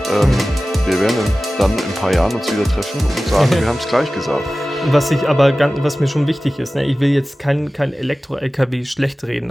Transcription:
0.00 3.48 C4 medium
0.00 3.48 A4 medium
0.00 3.48 D5 medium
0.00 3.48 E5 medium
0.05 closed hi-hat medium
0.13 closed hi-hat soft
0.22 kick loud
0.22 closed hi-hat medium
0.31 snare medium
0.39 snare loud
0.39 closed hi-hat medium
0.49 kick medium
0.57 closed hi-hat medium
0.67 closed hi-hat soft
0.74 kick loud
0.74 closed hi-hat medium
0.92 closed hi-hat medium
1.09 snare loud
1.09 closed hi-hat medium
1.18 snare soft
1.26 kick medium
1.26 closed hi-hat medium
1.44 closed hi-hat medium
1.61 kick medium
1.61 closed hi-hat medium
1.78 snare loud
1.78 closed hi-hat medium
1.78 open hi-hat medium
1.87 snare medium
1.96 closed hi-hat medium
2.13 kick loud
2.13 closed hi-hat medium
2.31 closed hi-hat medium
2.47 snare loud
2.47 closed hi-hat medium
2.65 kick medium
2.65 closed hi-hat medium
2.82 closed hi-hat medium
2.91 closed hi-hat soft
2.99 kick medium
2.99 closed hi-hat medium
3.09 snare soft
3.17 snare medium
3.17 snare loud
3.17 closed hi-hat medium
3.21 snare medium
3.21 closed hi-hat medium
3.26 kick medium
3.26 snare medium
3.26 closed hi-hat medium
3.29 snare medium
3.29 closed hi-hat medium
3.34 snare loud
3.34 closed hi-hat medium
3.34 open hi-hat medium
3.44 snare soft
3.52 7.05 D3 medium
3.52 7.05 F4 medium
3.52 7.05 A4 medium
3.52 7.05 B4 medium
3.52 7.05 E5 medium
3.52 snare medium
3.52 floor tom medium
3.52 crash medium

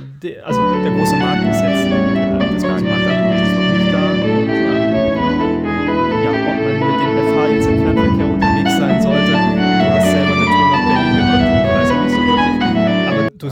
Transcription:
0.49 0.96 D2 soft
0.49 1.48 F#3 soft
0.49 0.75 B4 medium
0.62 0.81 D4 soft
0.73 0.93 F#4 soft
0.73 1.00 A4 soft
0.86 1.05 A2 soft
0.97 1.44 D2 soft
0.97 1.22 A5 medium
1.09 1.29 D4 soft
1.21 1.40 F#4 soft
1.21 1.44 F#5 soft
1.33 1.45 A2 soft
1.44 1.92 A1 soft
1.44 2.42 G3 soft
1.44 1.69 E5 medium
1.56 1.76 C#4 soft
1.68 1.88 G4 soft
1.68 1.93 D5 soft
1.81 2.00 E2 soft
1.91 2.39 A1 soft
1.91 2.14 C#5 soft
2.06 2.24 C#4 soft
2.15 2.35 G4 soft
2.15 2.23 E5 medium
2.28 2.40 E2 soft
2.40 2.86 D2 soft
2.40 4.25 F#3 soft
2.40 2.48 D5 medium
2.51 2.70 D4 soft
2.63 2.82 F#4 soft
2.63 2.71 C#5 soft
2.75 2.94 A2 soft
2.86 3.31 D2 soft
2.86 3.12 D5 medium
2.99 3.17 D4 soft
3.09 3.28 F#4 soft
3.09 3.33 E5 soft
3.22 3.40 A2 soft
3.33 3.78 D2 soft
3.33 4.23 D5 medium
3.44 3.63 D4 soft
3.56 3.75 F#4 soft
3.67 3.86 A2 soft
3.79 4.24 D2 soft
3.91 4.09 D4 soft
4.02 4.20 F#4 soft
4.12 4.23 A2 soft
4.24 4.71 A2 soft
4.24 5.19 A3 soft
4.24 4.47 A4 medium
4.36 4.55 C#4 soft
4.48 4.67 E4 soft
4.48 4.74 G4 soft
4.60 4.79 E3 soft
4.72 5.17 A2 soft
4.72 4.93 E5 medium
4.83 5.02 C#4 soft
4.94 5.13 E4 soft
4.94 5.17 C#5 soft
5.06 5.18 E3 soft
5.17 5.62 E2 soft
5.17 6.11 G#3 soft
5.17 5.40 B4 medium
5.29 5.48 D4 soft
5.40 5.59 E4 soft
5.40 5.48 A4 soft
5.52 5.71 B2 soft
5.64 6.09 E2 soft
5.64 5.89 G#4 medium
5.77 5.95 D4 soft
5.88 6.07 E4 soft
5.88 6.13 B4 medium
5.99 6.10 B2 soft
6.11 6.56 A2 soft
6.11 7.93 A3 soft
6.11 6.35 A4 medium
6.23 6.41 C#4 soft
6.33 6.52 E4 soft
6.33 6.56 G4 medium
6.46 6.65 E3 soft
6.57 7.03 A2 soft
6.57 6.83 A4 medium
6.69 6.88 C#4 soft
6.80 6.99 E4 soft
6.80 7.06 B4 medium
6.93 7.11 E3 soft
7.04 7.47 A2 soft
7.04 7.96 A4 medium
7.16 7.34 C#4 soft
7.26 7.45 E4 soft
7.38 7.57 E3 soft
7.49 7.94 A2 soft
7.60 7.79 C#4 soft
7.72 7.91 E4 soft
7.85 7.96 E3 soft
7.96 8.41 A2 soft
7.96 8.90 G3 soft
7.96 8.04 B4 medium
8.07 8.25 C#4 soft
8.19 8.37 E4 soft
8.19 8.28 A4 soft
8.31 8.49 E3 soft
8.42 8.87 A2 soft
8.42 8.50 A5 medium
8.54 8.72 C#4 soft
8.65 8.83 E4 soft
8.65 8.73 F#5 medium
8.77 8.88 E3 soft
8.88 9.34 D2 soft
8.88 10.74 F#3 soft
8.88 8.96 E5 medium
9.00 9.18 A3 soft
9.11 9.30 D4 soft
9.11 9.34 D5 medium
9.24 9.42 A2 soft
9.34 9.80 D2 soft
9.34 9.42 A5 medium
9.47 9.65 A3 soft
9.57 9.77 D4 soft
9.57 9.82 F#5 medium
9.71 9.82 A2 soft
9.80 10.27 F#2 soft
9.80 10.06 E5 medium
9.93 10.11 A3 soft
10.04 10.23 D4 soft
10.04 10.28 D5 medium
10.16 10.35 F#3 soft
10.27 10.73 F#2 soft
10.27 10.48 D6 medium
10.39 10.58 A3 soft
10.49 10.69 D4 soft
10.49 10.75 B5 medium
10.62 10.74 F#3 soft
10.73 11.20 E2 soft
10.73 11.70 G3 soft
10.73 10.97 A5 medium
10.86 11.05 B3 soft
10.95 11.17 E4 soft
10.95 11.20 G5 medium
11.11 11.29 B2 soft
11.19 11.67 E2 soft
11.19 11.41 F#5 medium
11.33 11.52 B3 soft
11.41 11.66 E5 medium
11.46 11.64 E4 soft
11.58 11.69 B2 soft
11.66 12.14 E2 medium
11.66 12.65 G#3 soft
11.66 11.91 C#5 medium
11.81 12.00 B3 soft
11.90 12.11 D4 soft
11.90 12.14 B4 medium
12.05 12.23 B2 soft
12.13 12.61 E2 soft
12.13 12.37 B5 medium
12.27 12.46 B3 soft
12.38 12.58 D4 soft
12.38 12.46 G#5 medium
12.51 12.63 B2 soft
12.60 13.10 A2 soft
12.60 13.15 F#3 soft
12.60 12.66 F#5 medium
12.76 12.95 A3 soft
12.76 12.89 E5 medium
12.88 13.07 D4 soft
12.88 13.13 D5 medium
13.00 13.12 F#3 soft
13.11 13.29 A2 soft
13.11 13.29 E3 soft
13.11 13.29 C#5 medium
13.25 13.29 A3 soft

